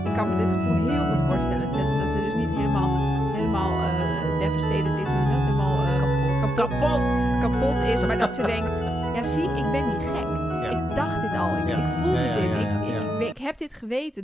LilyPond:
<<
  \new Staff \with { instrumentName = "Pipe organ" } { \time 4/4 \key e \mixolydian \tempo 4 = 72 << { e''4 fis''8 gis''8 a''2 | b''2 a''2 | gis''4 fis''4 e''8 fis''8 gis''8 b''8 | e''4 gis''4 fis''4 dis''4 | } \\ { e'2 a'4 gis'16 fis'16 gis'16 a'16 | e'16 fis'8 gis'16 b'8 a'16 gis'16 fis'16 gis'8 a'16 b'8 cis''8 | dis''16 cis''8 b'16 a'16 gis'16 fis'8 gis'16 a'8 b'16 gis'4 | gis'8 fis'8 e'8 dis'2~ dis'8 | } >> }
  \new Staff \with { instrumentName = "Pipe organ" } { \clef bass \time 4/4 \key e \mixolydian <gis, gis>16 <fis, fis>8 <e, e>16 <d, d>16 <cis, cis>16 <b,, b,>8 <cis, cis>16 <d, d>8 <e, e>16 <cis, cis>4 | <e, e>4 <dis, dis>4 <cis, cis>2 | <b,, b,>2 <e, e>4 <dis, dis>16 <cis, cis>16 <dis, dis>16 <e, e>16 | <cis, cis>16 <dis, dis>8 <e, e>16 <gis, gis>8 <fis, fis>16 <e, e>16 <dis, dis>16 <e, e>8 <fis, fis>16 <gis, gis>8 a8 | }
>>